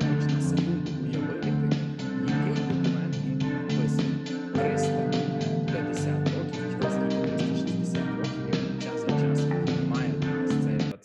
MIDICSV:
0, 0, Header, 1, 5, 480
1, 0, Start_track
1, 0, Tempo, 567108
1, 9, Time_signature, 4, 2, 24, 8
1, 9238, End_track
2, 0, Start_track
2, 0, Title_t, "Reed electric piano"
2, 0, Program_c, 0, 4
2, 3835, Note_on_c, 0, 59, 72
2, 3852, Note_on_c, 0, 67, 59
2, 3863, Note_on_c, 0, 69, 63
2, 3878, Note_on_c, 0, 77, 74
2, 4006, Control_c, 0, 64, 127
2, 5729, Note_off_c, 0, 59, 0
2, 5738, Note_off_c, 0, 67, 0
2, 5743, Note_off_c, 0, 69, 0
2, 5750, Note_off_c, 0, 77, 0
2, 5755, Note_on_c, 0, 60, 73
2, 5768, Note_on_c, 0, 67, 61
2, 5781, Control_c, 0, 64, 0
2, 5782, Note_on_c, 0, 70, 63
2, 5795, Note_on_c, 0, 75, 80
2, 5943, Control_c, 0, 64, 127
2, 7650, Note_off_c, 0, 60, 0
2, 7656, Note_off_c, 0, 67, 0
2, 7663, Note_off_c, 0, 70, 0
2, 7670, Note_off_c, 0, 75, 0
2, 7675, Note_on_c, 0, 60, 70
2, 7688, Note_on_c, 0, 65, 62
2, 7702, Control_c, 0, 64, 0
2, 7704, Note_on_c, 0, 69, 64
2, 7717, Note_on_c, 0, 74, 75
2, 7864, Control_c, 0, 64, 127
2, 9238, Note_off_c, 0, 60, 0
2, 9238, Note_off_c, 0, 65, 0
2, 9238, Note_off_c, 0, 69, 0
2, 9238, Note_off_c, 0, 74, 0
2, 9238, End_track
3, 0, Start_track
3, 0, Title_t, "Clean electric guitar"
3, 0, Program_c, 1, 27
3, 0, Note_on_c, 1, 50, 82
3, 10, Note_on_c, 1, 53, 82
3, 18, Note_on_c, 1, 60, 78
3, 31, Note_on_c, 1, 62, 85
3, 39, Note_on_c, 1, 69, 83
3, 958, Note_off_c, 1, 53, 0
3, 962, Note_off_c, 1, 60, 0
3, 962, Note_on_c, 1, 53, 59
3, 972, Note_on_c, 1, 60, 64
3, 978, Note_off_c, 1, 62, 0
3, 981, Note_on_c, 1, 62, 63
3, 988, Note_off_c, 1, 69, 0
3, 992, Note_on_c, 1, 69, 62
3, 997, Note_off_c, 1, 50, 0
3, 1674, Note_off_c, 1, 69, 0
3, 1678, Note_on_c, 1, 69, 54
3, 1689, Note_off_c, 1, 62, 0
3, 1691, Note_off_c, 1, 60, 0
3, 1693, Note_on_c, 1, 62, 50
3, 1705, Note_on_c, 1, 60, 49
3, 1915, Note_on_c, 1, 50, 86
3, 1923, Note_off_c, 1, 69, 0
3, 1926, Note_off_c, 1, 53, 0
3, 1929, Note_off_c, 1, 60, 0
3, 1929, Note_on_c, 1, 53, 76
3, 1931, Note_off_c, 1, 62, 0
3, 1939, Note_on_c, 1, 60, 85
3, 1953, Note_on_c, 1, 62, 89
3, 1959, Note_on_c, 1, 69, 82
3, 2879, Note_off_c, 1, 53, 0
3, 2882, Note_on_c, 1, 53, 54
3, 2885, Note_off_c, 1, 60, 0
3, 2895, Note_on_c, 1, 60, 58
3, 2896, Note_off_c, 1, 62, 0
3, 2899, Note_on_c, 1, 62, 60
3, 2907, Note_off_c, 1, 69, 0
3, 2910, Note_on_c, 1, 69, 66
3, 2920, Note_off_c, 1, 50, 0
3, 3596, Note_off_c, 1, 69, 0
3, 3600, Note_on_c, 1, 69, 48
3, 3609, Note_off_c, 1, 62, 0
3, 3612, Note_off_c, 1, 60, 0
3, 3613, Note_on_c, 1, 62, 46
3, 3627, Note_on_c, 1, 60, 43
3, 3834, Note_on_c, 1, 43, 77
3, 3845, Note_off_c, 1, 69, 0
3, 3845, Note_on_c, 1, 50, 79
3, 3848, Note_off_c, 1, 53, 0
3, 3851, Note_off_c, 1, 62, 0
3, 3851, Note_on_c, 1, 53, 85
3, 3858, Note_off_c, 1, 60, 0
3, 3862, Note_on_c, 1, 59, 85
3, 3869, Note_on_c, 1, 62, 82
3, 3876, Note_on_c, 1, 69, 89
3, 4784, Note_off_c, 1, 53, 0
3, 4794, Note_on_c, 1, 53, 60
3, 4795, Note_off_c, 1, 59, 0
3, 4802, Note_off_c, 1, 43, 0
3, 4805, Note_on_c, 1, 59, 62
3, 4806, Note_off_c, 1, 62, 0
3, 4808, Note_off_c, 1, 50, 0
3, 4812, Note_off_c, 1, 69, 0
3, 4816, Note_on_c, 1, 62, 61
3, 4822, Note_on_c, 1, 69, 61
3, 5505, Note_off_c, 1, 69, 0
3, 5516, Note_on_c, 1, 69, 48
3, 5518, Note_off_c, 1, 62, 0
3, 5522, Note_off_c, 1, 53, 0
3, 5525, Note_off_c, 1, 59, 0
3, 5528, Note_on_c, 1, 62, 46
3, 5535, Note_on_c, 1, 59, 48
3, 5546, Note_on_c, 1, 53, 42
3, 5750, Note_on_c, 1, 48, 91
3, 5761, Note_off_c, 1, 53, 0
3, 5763, Note_off_c, 1, 69, 0
3, 5765, Note_on_c, 1, 55, 86
3, 5769, Note_off_c, 1, 62, 0
3, 5772, Note_off_c, 1, 59, 0
3, 5775, Note_on_c, 1, 58, 82
3, 5788, Note_on_c, 1, 63, 81
3, 5794, Note_on_c, 1, 70, 85
3, 6707, Note_off_c, 1, 55, 0
3, 6715, Note_off_c, 1, 58, 0
3, 6718, Note_on_c, 1, 55, 59
3, 6721, Note_off_c, 1, 48, 0
3, 6725, Note_on_c, 1, 58, 63
3, 6727, Note_off_c, 1, 63, 0
3, 6732, Note_off_c, 1, 70, 0
3, 6737, Note_on_c, 1, 63, 67
3, 6742, Note_on_c, 1, 70, 66
3, 7427, Note_off_c, 1, 70, 0
3, 7437, Note_on_c, 1, 70, 58
3, 7445, Note_off_c, 1, 55, 0
3, 7445, Note_off_c, 1, 63, 0
3, 7448, Note_off_c, 1, 58, 0
3, 7455, Note_on_c, 1, 63, 47
3, 7464, Note_on_c, 1, 58, 44
3, 7679, Note_on_c, 1, 50, 87
3, 7684, Note_off_c, 1, 70, 0
3, 7688, Note_on_c, 1, 53, 90
3, 7693, Note_off_c, 1, 63, 0
3, 7698, Note_off_c, 1, 58, 0
3, 7701, Note_on_c, 1, 60, 81
3, 7708, Note_on_c, 1, 62, 81
3, 7720, Note_on_c, 1, 69, 94
3, 8635, Note_off_c, 1, 53, 0
3, 8638, Note_on_c, 1, 53, 62
3, 8639, Note_off_c, 1, 60, 0
3, 8649, Note_on_c, 1, 60, 64
3, 8653, Note_off_c, 1, 62, 0
3, 8657, Note_on_c, 1, 62, 66
3, 8662, Note_off_c, 1, 69, 0
3, 8665, Note_on_c, 1, 69, 67
3, 8674, Note_off_c, 1, 50, 0
3, 9238, Note_off_c, 1, 53, 0
3, 9238, Note_off_c, 1, 60, 0
3, 9238, Note_off_c, 1, 62, 0
3, 9238, Note_off_c, 1, 69, 0
3, 9238, End_track
4, 0, Start_track
4, 0, Title_t, "Picked electric bass"
4, 0, Program_c, 2, 34
4, 11, Note_on_c, 2, 38, 98
4, 298, Note_off_c, 2, 38, 0
4, 375, Note_on_c, 2, 41, 76
4, 661, Note_off_c, 2, 41, 0
4, 724, Note_on_c, 2, 39, 83
4, 1014, Note_off_c, 2, 39, 0
4, 1206, Note_on_c, 2, 38, 88
4, 1591, Note_off_c, 2, 38, 0
4, 1687, Note_on_c, 2, 36, 77
4, 1880, Note_off_c, 2, 36, 0
4, 1928, Note_on_c, 2, 38, 92
4, 2217, Note_off_c, 2, 38, 0
4, 2284, Note_on_c, 2, 34, 77
4, 2574, Note_off_c, 2, 34, 0
4, 2642, Note_on_c, 2, 36, 83
4, 2933, Note_off_c, 2, 36, 0
4, 3120, Note_on_c, 2, 38, 81
4, 3508, Note_off_c, 2, 38, 0
4, 3854, Note_on_c, 2, 31, 90
4, 4140, Note_off_c, 2, 31, 0
4, 4208, Note_on_c, 2, 35, 82
4, 4496, Note_off_c, 2, 35, 0
4, 4563, Note_on_c, 2, 33, 75
4, 4854, Note_off_c, 2, 33, 0
4, 5048, Note_on_c, 2, 31, 88
4, 5433, Note_off_c, 2, 31, 0
4, 5527, Note_on_c, 2, 35, 76
4, 5720, Note_off_c, 2, 35, 0
4, 5770, Note_on_c, 2, 36, 96
4, 6058, Note_off_c, 2, 36, 0
4, 6129, Note_on_c, 2, 33, 74
4, 6417, Note_off_c, 2, 33, 0
4, 6479, Note_on_c, 2, 34, 80
4, 6772, Note_off_c, 2, 34, 0
4, 6964, Note_on_c, 2, 36, 83
4, 7351, Note_off_c, 2, 36, 0
4, 7691, Note_on_c, 2, 38, 94
4, 8047, Note_off_c, 2, 38, 0
4, 8047, Note_on_c, 2, 41, 79
4, 8337, Note_off_c, 2, 41, 0
4, 8409, Note_on_c, 2, 39, 83
4, 8698, Note_off_c, 2, 39, 0
4, 8889, Note_on_c, 2, 38, 90
4, 9238, Note_off_c, 2, 38, 0
4, 9238, End_track
5, 0, Start_track
5, 0, Title_t, "Drums"
5, 6, Note_on_c, 9, 42, 83
5, 10, Note_on_c, 9, 36, 82
5, 90, Note_off_c, 9, 42, 0
5, 94, Note_off_c, 9, 36, 0
5, 244, Note_on_c, 9, 42, 72
5, 328, Note_off_c, 9, 42, 0
5, 483, Note_on_c, 9, 42, 87
5, 495, Note_on_c, 9, 38, 95
5, 568, Note_off_c, 9, 42, 0
5, 580, Note_off_c, 9, 38, 0
5, 729, Note_on_c, 9, 42, 64
5, 813, Note_off_c, 9, 42, 0
5, 958, Note_on_c, 9, 42, 62
5, 967, Note_on_c, 9, 36, 78
5, 1042, Note_off_c, 9, 42, 0
5, 1051, Note_off_c, 9, 36, 0
5, 1207, Note_on_c, 9, 36, 79
5, 1207, Note_on_c, 9, 42, 75
5, 1291, Note_off_c, 9, 36, 0
5, 1292, Note_off_c, 9, 42, 0
5, 1451, Note_on_c, 9, 42, 78
5, 1453, Note_on_c, 9, 38, 83
5, 1535, Note_off_c, 9, 42, 0
5, 1538, Note_off_c, 9, 38, 0
5, 1685, Note_on_c, 9, 42, 60
5, 1769, Note_off_c, 9, 42, 0
5, 1929, Note_on_c, 9, 42, 79
5, 1930, Note_on_c, 9, 36, 87
5, 2014, Note_off_c, 9, 36, 0
5, 2014, Note_off_c, 9, 42, 0
5, 2164, Note_on_c, 9, 42, 71
5, 2249, Note_off_c, 9, 42, 0
5, 2288, Note_on_c, 9, 36, 83
5, 2299, Note_on_c, 9, 38, 31
5, 2372, Note_off_c, 9, 36, 0
5, 2383, Note_off_c, 9, 38, 0
5, 2406, Note_on_c, 9, 42, 88
5, 2418, Note_on_c, 9, 38, 92
5, 2491, Note_off_c, 9, 42, 0
5, 2503, Note_off_c, 9, 38, 0
5, 2647, Note_on_c, 9, 42, 65
5, 2731, Note_off_c, 9, 42, 0
5, 2880, Note_on_c, 9, 42, 61
5, 2890, Note_on_c, 9, 36, 77
5, 2965, Note_off_c, 9, 42, 0
5, 2974, Note_off_c, 9, 36, 0
5, 3128, Note_on_c, 9, 42, 77
5, 3212, Note_off_c, 9, 42, 0
5, 3375, Note_on_c, 9, 42, 72
5, 3377, Note_on_c, 9, 38, 80
5, 3460, Note_off_c, 9, 42, 0
5, 3462, Note_off_c, 9, 38, 0
5, 3607, Note_on_c, 9, 42, 64
5, 3692, Note_off_c, 9, 42, 0
5, 3853, Note_on_c, 9, 36, 86
5, 3853, Note_on_c, 9, 42, 78
5, 3937, Note_off_c, 9, 36, 0
5, 3937, Note_off_c, 9, 42, 0
5, 4089, Note_on_c, 9, 42, 73
5, 4174, Note_off_c, 9, 42, 0
5, 4338, Note_on_c, 9, 42, 87
5, 4349, Note_on_c, 9, 38, 86
5, 4422, Note_off_c, 9, 42, 0
5, 4434, Note_off_c, 9, 38, 0
5, 4578, Note_on_c, 9, 42, 65
5, 4663, Note_off_c, 9, 42, 0
5, 4807, Note_on_c, 9, 42, 65
5, 4812, Note_on_c, 9, 36, 75
5, 4892, Note_off_c, 9, 42, 0
5, 4896, Note_off_c, 9, 36, 0
5, 5050, Note_on_c, 9, 36, 82
5, 5053, Note_on_c, 9, 42, 70
5, 5135, Note_off_c, 9, 36, 0
5, 5137, Note_off_c, 9, 42, 0
5, 5299, Note_on_c, 9, 42, 70
5, 5302, Note_on_c, 9, 38, 87
5, 5384, Note_off_c, 9, 42, 0
5, 5386, Note_off_c, 9, 38, 0
5, 5528, Note_on_c, 9, 42, 66
5, 5613, Note_off_c, 9, 42, 0
5, 5771, Note_on_c, 9, 36, 90
5, 5773, Note_on_c, 9, 42, 82
5, 5855, Note_off_c, 9, 36, 0
5, 5858, Note_off_c, 9, 42, 0
5, 6012, Note_on_c, 9, 42, 71
5, 6097, Note_off_c, 9, 42, 0
5, 6129, Note_on_c, 9, 36, 86
5, 6146, Note_on_c, 9, 38, 34
5, 6214, Note_off_c, 9, 36, 0
5, 6230, Note_off_c, 9, 38, 0
5, 6255, Note_on_c, 9, 42, 88
5, 6267, Note_on_c, 9, 38, 88
5, 6340, Note_off_c, 9, 42, 0
5, 6352, Note_off_c, 9, 38, 0
5, 6493, Note_on_c, 9, 42, 65
5, 6578, Note_off_c, 9, 42, 0
5, 6728, Note_on_c, 9, 42, 67
5, 6731, Note_on_c, 9, 36, 77
5, 6813, Note_off_c, 9, 42, 0
5, 6816, Note_off_c, 9, 36, 0
5, 6976, Note_on_c, 9, 42, 73
5, 7060, Note_off_c, 9, 42, 0
5, 7218, Note_on_c, 9, 42, 68
5, 7221, Note_on_c, 9, 38, 85
5, 7303, Note_off_c, 9, 42, 0
5, 7305, Note_off_c, 9, 38, 0
5, 7453, Note_on_c, 9, 42, 61
5, 7538, Note_off_c, 9, 42, 0
5, 7694, Note_on_c, 9, 36, 96
5, 7698, Note_on_c, 9, 42, 88
5, 7779, Note_off_c, 9, 36, 0
5, 7783, Note_off_c, 9, 42, 0
5, 7938, Note_on_c, 9, 42, 74
5, 8023, Note_off_c, 9, 42, 0
5, 8183, Note_on_c, 9, 42, 88
5, 8195, Note_on_c, 9, 38, 90
5, 8268, Note_off_c, 9, 42, 0
5, 8280, Note_off_c, 9, 38, 0
5, 8418, Note_on_c, 9, 42, 67
5, 8503, Note_off_c, 9, 42, 0
5, 8649, Note_on_c, 9, 42, 66
5, 8654, Note_on_c, 9, 36, 82
5, 8733, Note_off_c, 9, 42, 0
5, 8738, Note_off_c, 9, 36, 0
5, 8891, Note_on_c, 9, 36, 78
5, 8893, Note_on_c, 9, 42, 76
5, 8976, Note_off_c, 9, 36, 0
5, 8977, Note_off_c, 9, 42, 0
5, 9137, Note_on_c, 9, 42, 74
5, 9140, Note_on_c, 9, 38, 87
5, 9222, Note_off_c, 9, 42, 0
5, 9224, Note_off_c, 9, 38, 0
5, 9238, End_track
0, 0, End_of_file